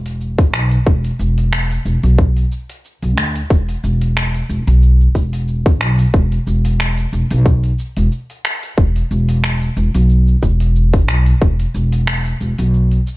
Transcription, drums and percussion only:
0.06 open hi-hat soft
0.06 cabasa soft
0.21 cabasa soft
0.38 kick loud
0.38 open hi-hat soft
0.38 cabasa soft
0.54 finger snap medium
0.54 cabasa medium
0.72 open hi-hat medium
0.72 cabasa soft
0.87 kick loud
0.87 cabasa soft
1.04 open hi-hat soft
1.04 cabasa soft
1.20 cabasa medium
1.38 open hi-hat soft
1.38 cabasa soft
1.53 finger snap medium
1.53 cabasa soft
1.71 open hi-hat soft
1.71 cabasa soft
1.86 cabasa medium
2.03 open hi-hat soft
2.03 cabasa soft
2.18 kick loud
2.18 cabasa soft
2.37 open hi-hat soft
2.37 cabasa soft
2.52 cabasa medium
2.70 open hi-hat soft
2.70 cabasa soft
2.85 cabasa soft
3.02 open hi-hat soft
3.02 cabasa soft
3.18 finger snap medium
3.18 cabasa medium
3.36 open hi-hat medium
3.36 cabasa soft
3.50 kick loud
3.50 cabasa soft
3.69 open hi-hat soft
3.69 cabasa soft
3.84 cabasa medium
4.02 open hi-hat soft
4.02 cabasa soft
4.17 finger snap medium
4.17 cabasa soft
4.35 open hi-hat soft
4.35 cabasa soft
4.50 cabasa medium
4.68 open hi-hat medium
4.68 cabasa soft
4.83 cabasa soft
5.01 cabasa soft
5.15 kick medium
5.15 cabasa medium
5.33 open hi-hat soft
5.33 cabasa soft
5.48 cabasa soft
5.66 kick loud
5.66 open hi-hat soft
5.66 cabasa soft
5.81 finger snap medium
5.81 cabasa medium
5.99 open hi-hat soft
5.99 cabasa soft
6.14 kick loud
6.14 cabasa soft
6.32 open hi-hat soft
6.32 cabasa soft
6.47 cabasa medium
6.65 open hi-hat soft
6.65 cabasa soft
6.80 finger snap medium
6.80 cabasa soft
6.98 open hi-hat soft
6.98 cabasa soft
7.13 cabasa medium
7.31 open hi-hat medium
7.31 cabasa soft
7.46 kick loud
7.46 cabasa soft
7.64 open hi-hat soft
7.64 cabasa soft
7.79 cabasa medium
7.97 open hi-hat medium
7.97 cabasa soft
8.12 cabasa soft
8.30 open hi-hat soft
8.30 cabasa soft
8.45 finger snap medium
8.45 cabasa medium
8.63 open hi-hat medium
8.63 cabasa soft
8.78 kick loud
8.78 cabasa soft
8.96 open hi-hat soft
8.96 cabasa soft
9.11 cabasa medium
9.29 open hi-hat soft
9.29 cabasa soft
9.44 finger snap medium
9.44 cabasa soft
9.62 open hi-hat soft
9.62 cabasa soft
9.77 cabasa medium
9.94 open hi-hat medium
9.94 cabasa soft
10.09 cabasa soft
10.28 cabasa soft
10.43 kick medium
10.43 cabasa medium
10.60 open hi-hat medium
10.60 cabasa soft
10.76 cabasa soft
10.94 kick loud
10.94 open hi-hat soft
10.94 cabasa soft
11.08 finger snap medium
11.08 cabasa medium
11.26 open hi-hat medium
11.26 cabasa soft
11.42 kick loud
11.42 cabasa soft
11.60 open hi-hat soft
11.60 cabasa soft
11.75 cabasa medium
11.92 open hi-hat medium
11.92 cabasa soft
12.07 finger snap medium
12.07 cabasa soft
12.26 open hi-hat soft
12.26 cabasa soft
12.41 cabasa medium
12.58 open hi-hat medium
12.58 cabasa soft
12.74 cabasa soft
12.91 open hi-hat soft
12.91 cabasa soft
13.07 cabasa medium

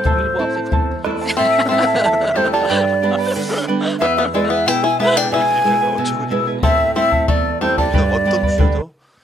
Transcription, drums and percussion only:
0.05 bombo low medium
0.72 bombo low medium
1.05 bombo rim soft
6.63 bombo low medium
7.12 bombo low medium
7.28 bombo low medium
7.77 bombo low medium
7.94 bombo low medium
8.43 bombo low medium
8.59 bombo low medium

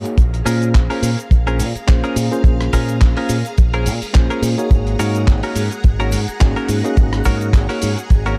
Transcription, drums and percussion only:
0.05 closed hi-hat soft
0.05 cabasa medium
0.18 kick loud
0.18 closed hi-hat medium
0.18 cabasa soft
0.18 shaker soft
0.34 closed hi-hat soft
0.34 shaker soft
0.46 open hi-hat loud
0.46 cabasa medium
0.46 shaker medium
0.62 closed hi-hat soft
0.62 cabasa soft
0.62 shaker soft
0.75 kick loud
0.75 clap loud
0.75 closed hi-hat medium
0.75 cabasa soft
0.75 shaker soft
0.90 open hi-hat medium
0.90 shaker soft
1.03 open hi-hat loud
1.03 cabasa medium
1.03 shaker medium
1.19 closed hi-hat soft
1.19 cabasa soft
1.19 shaker soft
1.31 kick loud
1.31 closed hi-hat medium
1.31 cabasa soft
1.31 shaker soft
1.47 closed hi-hat soft
1.47 shaker soft
1.59 open hi-hat loud
1.59 cabasa medium
1.59 shaker medium
1.76 closed hi-hat soft
1.76 cabasa soft
1.76 shaker soft
1.88 kick loud
1.88 clap loud
1.88 closed hi-hat medium
1.88 cabasa soft
1.88 shaker soft
2.04 closed hi-hat soft
2.04 shaker soft
2.16 open hi-hat loud
2.16 cabasa medium
2.16 shaker medium
2.32 closed hi-hat soft
2.32 cabasa medium
2.32 shaker soft
2.44 kick loud
2.44 closed hi-hat medium
2.44 cabasa soft
2.44 shaker soft
2.61 cross-stick medium
2.61 closed hi-hat soft
2.61 shaker soft
2.73 kick medium
2.73 open hi-hat loud
2.73 cabasa medium
2.73 shaker medium
2.89 closed hi-hat soft
2.89 cabasa medium
2.89 shaker soft
3.01 kick loud
3.01 clap loud
3.01 closed hi-hat medium
3.01 cabasa soft
3.01 shaker soft
3.17 open hi-hat medium
3.17 shaker soft
3.29 open hi-hat loud
3.29 cabasa medium
3.29 shaker medium
3.45 closed hi-hat soft
3.45 cabasa medium
3.45 shaker soft
3.58 kick loud
3.58 closed hi-hat medium
3.58 cabasa soft
3.58 shaker soft
3.73 closed hi-hat soft
3.73 shaker soft
3.86 open hi-hat loud
3.86 cabasa loud
3.86 shaker medium
4.02 open hi-hat medium
4.02 cabasa soft
4.02 shaker soft
4.14 kick loud
4.14 clap loud
4.14 closed hi-hat medium
4.14 cabasa soft
4.14 shaker soft
4.30 closed hi-hat soft
4.30 shaker soft
4.43 open hi-hat loud
4.43 cabasa loud
4.43 shaker medium
4.58 closed hi-hat soft
4.58 cabasa soft
4.58 shaker soft
4.71 kick loud
4.71 closed hi-hat medium
4.71 cabasa soft
4.71 shaker soft
4.87 closed hi-hat soft
4.87 shaker soft
4.99 open hi-hat loud
4.99 cabasa loud
4.99 shaker medium
5.15 closed hi-hat soft
5.15 cabasa medium
5.15 shaker soft
5.27 kick loud
5.27 clap loud
5.27 closed hi-hat medium
5.27 cabasa soft
5.27 shaker soft
5.43 open hi-hat medium
5.43 shaker soft
5.55 open hi-hat loud
5.55 cabasa medium
5.55 shaker medium
5.71 closed hi-hat soft
5.71 cabasa medium
5.71 shaker soft
5.84 kick loud
5.84 closed hi-hat medium
5.84 cabasa soft
5.84 shaker soft
6.00 closed hi-hat soft
6.00 shaker soft
6.12 open hi-hat loud
6.12 cabasa loud
6.12 shaker medium
6.28 closed hi-hat soft
6.28 cabasa medium
6.28 shaker soft
6.40 kick loud
6.40 clap loud
6.40 closed hi-hat medium
6.40 cabasa soft
6.40 shaker soft
6.56 closed hi-hat soft
6.56 shaker soft
6.68 open hi-hat loud
6.68 cabasa medium
6.68 shaker medium
6.84 closed hi-hat soft
6.84 cabasa medium
6.84 shaker soft
6.97 kick loud
6.97 closed hi-hat medium
6.97 cabasa soft
6.97 shaker soft
7.13 cross-stick medium
7.13 closed hi-hat soft
7.13 shaker soft
7.24 kick medium
7.24 open hi-hat loud
7.24 cabasa medium
7.24 shaker medium
7.41 closed hi-hat soft
7.41 cabasa medium
7.41 shaker soft
7.53 kick loud
7.53 clap loud
7.53 closed hi-hat medium
7.53 cabasa soft
7.53 shaker soft
7.69 open hi-hat medium
7.69 shaker soft
7.82 open hi-hat loud
7.82 cabasa medium
7.82 shaker medium
7.97 closed hi-hat soft
7.97 cabasa medium
7.97 shaker soft
8.10 kick loud
8.10 closed hi-hat medium
8.10 cabasa soft
8.10 shaker soft
8.26 closed hi-hat soft
8.26 shaker soft

